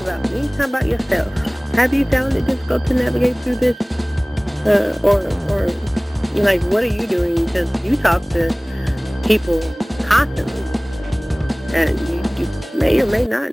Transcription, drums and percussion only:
0.06 closed hi-hat
0.24 snare, closed hi-hat
0.34 snare
0.43 closed hi-hat
0.53 closed hi-hat
0.62 closed hi-hat
0.81 kick, closed hi-hat
0.91 kick
0.99 snare, closed hi-hat
1.09 snare, closed hi-hat
1.13 snare, closed hi-hat
1.18 kick, closed hi-hat
1.36 kick, closed hi-hat
1.46 snare
1.55 closed hi-hat
1.66 closed hi-hat
1.74 snare, closed hi-hat
1.85 snare
1.93 closed hi-hat
2.12 kick, closed hi-hat
2.21 closed hi-hat
2.31 kick, closed hi-hat
2.40 kick
2.49 snare, closed hi-hat
2.86 kick, closed hi-hat
2.96 snare
3.06 closed hi-hat
3.24 snare, closed hi-hat
3.35 snare
3.42 closed hi-hat
3.53 closed hi-hat
3.62 closed hi-hat
3.80 snare, closed hi-hat
3.90 snare, closed hi-hat
3.99 snare, closed hi-hat
4.09 closed hi-hat
4.17 kick, closed hi-hat
4.37 kick, closed hi-hat
4.46 snare
4.56 closed hi-hat
4.65 closed hi-hat
4.74 snare, closed hi-hat
4.84 snare
4.93 closed hi-hat
5.11 kick, closed hi-hat
5.21 closed hi-hat
5.30 kick, closed hi-hat
5.40 closed hi-hat
5.49 kick, closed hi-hat
5.59 kick
5.68 snare, closed hi-hat
5.87 kick, closed hi-hat
5.96 snare, closed hi-hat
6.06 closed hi-hat
6.15 kick, closed hi-hat
6.23 snare, closed hi-hat
6.34 snare
6.43 snare, closed hi-hat
6.52 closed hi-hat
6.61 kick, closed hi-hat
6.71 snare, closed hi-hat
6.80 closed hi-hat
6.90 kick, closed hi-hat
6.99 snare, closed hi-hat
7.08 snare, closed hi-hat
7.18 kick, closed hi-hat
7.37 kick, closed hi-hat
7.46 snare
7.55 closed hi-hat
7.66 closed hi-hat
7.74 snare, closed hi-hat
7.84 snare, closed hi-hat
7.93 closed hi-hat
8.02 snare
8.11 kick, closed hi-hat
8.22 closed hi-hat
8.30 kick, closed hi-hat
8.41 kick
8.49 snare, closed hi-hat
8.59 closed hi-hat
8.67 closed hi-hat
8.87 kick, closed hi-hat
8.96 snare
9.05 closed hi-hat
9.23 snare, closed hi-hat, open hi-hat
9.26 snare
9.34 snare
9.43 closed hi-hat
9.53 closed hi-hat
9.61 closed hi-hat
9.80 snare, closed hi-hat
9.90 snare, closed hi-hat
9.99 snare, closed hi-hat
10.09 closed hi-hat
10.17 kick, closed hi-hat
10.36 kick, closed hi-hat
10.47 snare
10.56 closed hi-hat
10.66 closed hi-hat
10.74 snare, closed hi-hat
10.84 snare, closed hi-hat
10.93 closed hi-hat
11.03 snare
11.12 kick, closed hi-hat
11.22 closed hi-hat
11.30 kick, closed hi-hat
11.40 kick
11.49 snare, closed hi-hat
11.59 closed hi-hat
11.68 snare, closed hi-hat
11.78 snare
11.87 kick, closed hi-hat
11.96 snare
12.05 closed hi-hat
12.24 snare, closed hi-hat, open hi-hat
12.34 snare
12.43 closed hi-hat
12.53 closed hi-hat
12.62 closed hi-hat
12.72 closed hi-hat
12.80 kick, closed hi-hat
12.90 kick
12.98 snare, closed hi-hat
13.09 snare, closed hi-hat
13.13 snare, closed hi-hat
13.18 kick, closed hi-hat

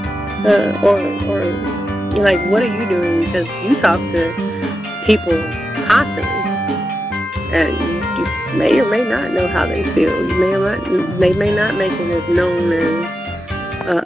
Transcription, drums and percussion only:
0.04 kick, closed hi-hat
0.28 closed hi-hat
0.50 snare, closed hi-hat
0.74 closed hi-hat
0.97 closed hi-hat
1.20 kick, closed hi-hat
1.44 closed hi-hat
1.66 snare, closed hi-hat
1.89 kick, closed hi-hat
2.11 kick, closed hi-hat
2.35 closed hi-hat
2.56 snare, closed hi-hat
2.80 closed hi-hat
3.03 snare, closed hi-hat
3.26 kick, crash
3.50 ride
3.71 snare, ride
3.94 kick, snare, ride
4.16 kick, ride
4.40 ride
4.62 snare, ride
4.85 snare, ride
5.08 snare, ride
5.30 kick, ride
5.53 kick, snare, ride
5.77 snare, ride
5.99 kick, snare, ride
6.22 kick, ride
6.46 snare, ride
6.68 snare, ride
6.91 ride
7.14 ride
7.36 kick, ride
7.59 snare, ride
7.80 snare, ride
8.03 kick, snare, ride
8.26 kick, ride
8.49 snare, ride
8.71 snare, ride
8.94 ride
9.17 snare, ride
9.38 kick, ride
9.62 kick, ride
9.85 snare, ride
10.08 kick, snare, ride
10.30 kick, ride
10.54 ride
10.76 kick
10.99 mid tom
11.11 mid tom
11.22 kick
11.33 kick
11.45 kick, crash
11.67 ride
11.90 snare, ride
12.12 kick, ride
12.36 kick, ride
12.60 ride
12.82 snare, ride
13.05 ride
13.27 ride
13.50 kick, ride
13.73 kick, ride

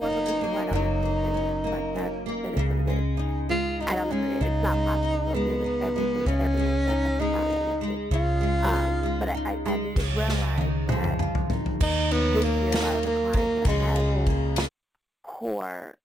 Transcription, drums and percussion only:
9.96 kick, snare, crash
10.28 snare
10.58 high tom
10.89 mid tom
11.04 mid tom
11.19 mid tom
11.35 floor tom
11.50 floor tom
11.66 floor tom
11.81 kick, crash
12.11 ride
12.42 ride
12.72 snare, ride
13.03 ride
13.33 kick, ride
13.65 kick, ride
13.96 ride
14.27 kick, ride
14.56 snare, ride

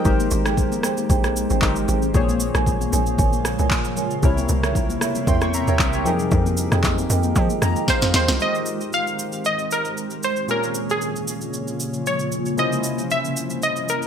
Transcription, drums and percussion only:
0.05 kick, low conga, shaker
0.20 high conga, shaker
0.31 shaker
0.46 cross-stick, shaker
0.57 kick, low conga, shaker
0.72 high conga, shaker
0.83 cross-stick, shaker
0.97 high conga, shaker
1.10 kick, shaker
1.24 cross-stick, high conga, shaker
1.36 shaker
1.50 shaker
1.62 kick, clap, low conga, shaker
1.76 shaker
1.88 low conga, shaker
2.02 shaker
2.14 kick, low conga, shaker
2.29 high conga, shaker
2.40 shaker
2.55 cross-stick, shaker
2.66 kick, low conga, shaker
2.81 high conga, shaker
2.93 shaker
3.06 high conga, shaker
3.19 kick, shaker
3.33 high conga, shaker
3.45 cross-stick, shaker
3.59 shaker
3.71 kick, clap, low conga, shaker
3.84 shaker
3.97 low conga, shaker
4.11 shaker
4.23 kick, low conga, shaker
4.37 high conga, shaker
4.49 shaker
4.63 cross-stick, shaker
4.75 kick, low conga, shaker
4.90 high conga, shaker
5.01 cross-stick, shaker
5.15 high conga, shaker
5.27 kick, shaker
5.41 cross-stick, high conga, shaker
5.54 shaker
5.67 shaker
5.79 kick, clap, low conga, shaker
5.93 shaker
6.06 low conga, shaker
6.19 shaker
6.31 kick, low conga, shaker
6.46 high conga, shaker
6.57 shaker
6.72 cross-stick, high conga, shaker
6.84 kick, clap, low conga, shaker
6.98 high conga, shaker
7.10 shaker
7.23 high conga, shaker
7.36 kick, shaker
7.50 high conga, shaker
7.62 cross-stick, shaker
7.76 shaker
7.88 kick, snare, low conga, shaker
8.02 snare, shaker
8.14 snare, low conga, shaker
8.28 snare, shaker
8.40 shaker
8.55 shaker
8.66 shaker
8.81 shaker
8.93 shaker
9.07 shaker
9.19 shaker
9.32 shaker
9.45 shaker
9.59 shaker
9.71 shaker
9.85 shaker
9.97 shaker
10.10 shaker
10.23 shaker
10.36 shaker
10.49 shaker
10.63 shaker
10.74 shaker
10.89 shaker
11.01 shaker
11.16 shaker
11.28 shaker
11.41 shaker
11.54 shaker
11.67 shaker
11.80 shaker
11.93 shaker
12.06 shaker
12.19 shaker
12.32 shaker
12.46 shaker
12.58 shaker
12.72 shaker
12.84 shaker
12.98 shaker
13.10 shaker
13.25 shaker
13.37 shaker
13.50 shaker
13.62 shaker
13.76 shaker
13.89 shaker
14.02 shaker

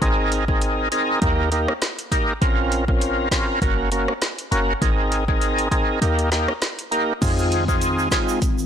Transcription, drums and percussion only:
0.02 kick, closed hi-hat
0.32 closed hi-hat
0.48 kick
0.61 closed hi-hat
0.92 closed hi-hat
1.22 kick, closed hi-hat
1.52 closed hi-hat
1.68 cross-stick
1.82 snare, closed hi-hat
1.99 closed hi-hat
2.12 kick, closed hi-hat
2.42 kick, closed hi-hat
2.72 closed hi-hat
2.88 kick
3.01 closed hi-hat
3.31 kick, snare, closed hi-hat
3.62 kick, closed hi-hat
3.92 closed hi-hat
4.08 cross-stick
4.22 snare, closed hi-hat
4.38 closed hi-hat
4.52 closed hi-hat
4.82 kick, closed hi-hat
5.12 closed hi-hat
5.28 kick
5.42 closed hi-hat
5.58 closed hi-hat
5.72 kick, closed hi-hat
6.02 closed hi-hat
6.19 closed hi-hat
6.32 snare, closed hi-hat
6.48 cross-stick
6.62 snare, closed hi-hat
6.79 closed hi-hat
6.92 closed hi-hat
7.22 kick, closed hi-hat, crash, shaker
7.38 shaker
7.52 closed hi-hat
7.68 kick, shaker
7.81 closed hi-hat, shaker
7.99 shaker
8.11 kick, snare, closed hi-hat, shaker
8.28 shaker
8.42 kick, closed hi-hat, shaker
8.58 shaker

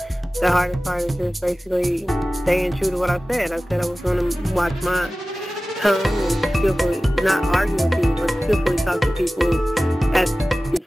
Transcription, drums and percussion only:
0.11 shaker
0.23 muted conga
0.35 shaker
0.48 mid tom, high conga, shaker
0.59 shaker
0.74 muted conga, low conga
0.85 high conga, shaker
0.99 shaker
1.09 muted conga, low conga, shaker
1.23 mid tom
1.35 shaker
1.47 muted conga, high conga, shaker
1.59 shaker
1.84 muted conga, low conga, shaker
1.97 shaker
2.08 mid tom, shaker
2.22 muted conga
2.34 shaker
2.46 high conga, shaker
2.58 shaker
2.72 muted conga, low conga
2.83 high conga, shaker
2.96 shaker
3.07 muted conga, low conga, shaker
3.33 high conga, shaker
3.46 muted conga, shaker
3.57 shaker
3.70 mid tom, high conga
3.83 muted conga, shaker
3.96 shaker
4.06 mid tom, shaker
4.20 muted conga
4.31 shaker
4.45 mid tom, high conga, shaker
4.57 shaker
4.69 muted conga, low conga
4.81 high conga, shaker
4.95 shaker
6.05 kick, cross-stick, mid tom, crash, shaker
6.18 muted conga, shaker
6.30 mid tom, open hi-hat, shaker
6.43 kick, cross-stick, high conga, shaker
6.54 kick, shaker
6.68 muted conga, low conga, shaker
6.79 cross-stick, mid tom, open hi-hat, shaker
6.93 shaker
7.04 kick, muted conga, low conga, shaker
7.18 cross-stick, shaker
7.29 open hi-hat, high conga, shaker
7.43 muted conga, shaker
7.54 kick, cross-stick, shaker
7.67 high conga, shaker
7.79 open hi-hat, muted conga, high conga, shaker
7.92 cross-stick, shaker
8.03 kick, mid tom, shaker
8.17 muted conga, shaker
8.28 cross-stick, mid tom, open hi-hat, shaker
8.42 kick, high conga, shaker
8.53 kick, shaker
8.66 cross-stick, muted conga, low conga, shaker
8.78 mid tom, open hi-hat, high conga, shaker
8.92 shaker
9.02 kick, cross-stick, muted conga, low conga, shaker
9.16 shaker
9.27 open hi-hat, shaker
9.41 cross-stick, muted conga, shaker
9.52 kick, shaker
9.66 shaker
9.77 cross-stick, open hi-hat, muted conga, high conga, low conga, shaker
9.91 shaker
10.01 kick, mid tom, shaker
10.15 cross-stick, muted conga, shaker
10.26 mid tom, open hi-hat, shaker
10.40 kick, high conga, shaker
10.51 kick, cross-stick, shaker
10.65 muted conga, low conga, shaker

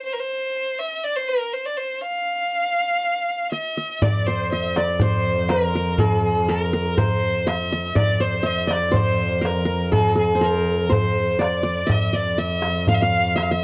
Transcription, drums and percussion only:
4.02 darbuka dum
4.63 darbuka ka
4.76 darbuka tek
4.87 darbuka ka
5.00 darbuka dum
5.24 darbuka ka
5.37 darbuka ka
5.49 darbuka tek
5.74 darbuka ka
5.98 darbuka dum
6.36 darbuka ka
6.61 darbuka ka
6.86 darbuka ka
6.98 darbuka dum
7.24 darbuka ka
7.36 darbuka ka
7.47 darbuka tek
7.72 darbuka ka
7.96 darbuka dum
8.34 darbuka ka
8.71 darbuka tek
8.83 darbuka ka
8.94 darbuka dum
9.20 darbuka ka
9.32 darbuka ka
9.45 darbuka tek
9.69 darbuka ka
9.93 darbuka dum
10.19 darbuka ka
10.30 darbuka ka
10.43 darbuka ka
10.56 darbuka ka
10.80 darbuka ka
10.92 darbuka dum
11.17 darbuka ka
11.41 darbuka tek
11.65 darbuka ka
11.89 darbuka dum
12.26 darbuka ka
12.50 darbuka ka
12.62 darbuka tek
12.76 darbuka ka
12.87 darbuka dum
13.13 darbuka ka
13.26 darbuka ka
13.38 darbuka tek

